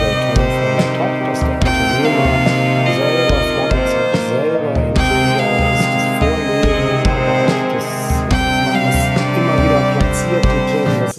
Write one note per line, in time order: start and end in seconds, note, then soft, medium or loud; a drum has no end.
0.00 1.57 C3 medium
0.00 1.58 C3 loud
0.00 0.76 D#3 medium
0.00 8.28 D#3 medium
0.00 0.32 G3 medium
0.00 1.59 G3 medium
0.00 0.77 C4 medium
0.00 1.58 C4 medium
0.00 0.78 D#4 medium
0.00 0.79 D#4 medium
0.00 0.35 G4 soft
0.00 0.79 G4 medium
0.00 1.59 G4 medium
0.00 0.37 D#5 loud
0.36 1.19 G4 medium
0.36 1.17 C5 loud
0.36 kick loud
0.77 1.61 D#3 medium
0.77 1.62 C4 medium
0.77 1.59 D#4 medium
0.77 1.62 D#4 medium
0.77 1.63 G4 medium
0.77 snare loud
1.21 1.61 G4 soft
1.41 floor tom medium
1.61 2.87 C3 medium
1.61 3.67 C3 loud
1.61 4.93 C3 medium
1.61 2.90 D#3 medium
1.61 4.79 F3 medium
1.61 4.79 A#3 medium
1.61 2.88 A#3 medium
1.61 2.88 D#4 medium
1.61 4.79 F4 medium
1.61 2.86 F4 medium
1.61 kick loud
1.61 floor tom loud
1.65 2.06 G5 loud
2.03 3.67 A#3 medium
2.03 2.88 F5 loud
2.25 floor tom medium
2.46 3.70 D#4 medium
2.46 snare medium
2.86 3.30 D#4 soft
2.86 3.29 F4 soft
2.86 4.51 F4 medium
2.86 3.72 D#5 loud
2.90 3.28 A#3 soft
3.28 4.12 D#3 medium
3.28 4.12 A#3 medium
3.28 4.14 D#4 medium
3.28 4.14 F4 medium
3.28 4.12 A#4 medium
3.28 kick medium
3.28 floor tom medium
3.71 4.10 C3 loud
3.71 4.53 D#4 medium
3.71 4.55 C5 loud
3.71 kick medium
4.12 4.51 A#2 medium
4.12 4.96 D#3 medium
4.12 4.97 A#3 medium
4.12 4.99 D#4 medium
4.12 4.98 F4 medium
4.12 4.94 A#4 medium
4.12 snare loud
4.54 4.93 A#2 medium
4.54 4.95 D#4 medium
4.75 floor tom medium
4.95 6.63 C3 medium
4.95 5.55 C3 loud
4.95 8.27 C3 medium
4.95 6.61 D#3 medium
4.95 8.28 G#3 medium
4.95 6.62 G#3 medium
4.95 11.11 C4 medium
4.95 8.28 G#4 medium
4.95 5.41 G5 loud
4.95 kick loud
4.95 floor tom loud
4.99 6.64 C4 medium
4.99 6.64 G#4 medium
5.38 7.02 G#3 medium
5.38 6.23 F5 loud
5.59 6.59 C3 medium
5.59 floor tom medium
5.80 7.04 C4 medium
5.80 snare medium
6.21 7.85 D#4 medium
6.21 7.06 D#5 loud
6.21 floor tom medium
6.62 8.27 C3 loud
6.62 7.45 D#3 medium
6.62 7.46 G#3 medium
6.62 7.48 C4 medium
6.62 7.46 G#4 medium
6.62 7.48 G#4 medium
6.62 kick medium
6.62 floor tom medium
7.05 7.89 C4 medium
7.05 7.86 C5 medium
7.05 kick medium
7.46 8.31 D#3 medium
7.46 8.31 G#3 medium
7.46 8.33 C4 medium
7.46 8.29 G#4 medium
7.46 8.32 G#4 medium
7.46 snare loud
7.90 8.31 C4 soft
8.10 floor tom medium
8.30 10.00 C3 medium
8.30 10.39 C3 loud
8.30 11.11 C3 medium
8.30 11.11 D3 medium
8.30 9.99 G3 medium
8.30 11.11 G3 medium
8.30 10.00 C4 medium
8.30 10.01 D4 medium
8.30 11.11 G4 medium
8.30 8.77 G5 loud
8.30 kick loud
8.30 floor tom loud
8.35 10.03 G4 medium
8.73 10.39 G3 medium
8.73 9.19 F5 loud
8.94 floor tom medium
9.16 9.99 D4 medium
9.16 10.05 D5 loud
9.16 snare medium
9.58 10.42 G4 medium
9.58 floor tom medium
10.00 10.85 G3 medium
10.00 10.86 C4 medium
10.00 10.86 D4 medium
10.00 10.87 D4 medium
10.00 10.88 G4 medium
10.00 11.11 C5 medium
10.00 kick medium
10.00 floor tom medium
10.43 10.83 C3 medium
10.43 11.11 G4 medium
10.43 kick medium
10.85 11.11 A#2 medium
10.85 11.11 G3 medium
10.85 11.11 C4 medium
10.85 11.11 D4 medium
10.85 11.11 G4 medium
10.85 high tom medium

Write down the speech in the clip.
der Tone from the top, dass der Unternehmer selber Flagge zeigt, selber integer ist, das Vorleben, aber auch, dass man das immer wieder platziert, die Themen, das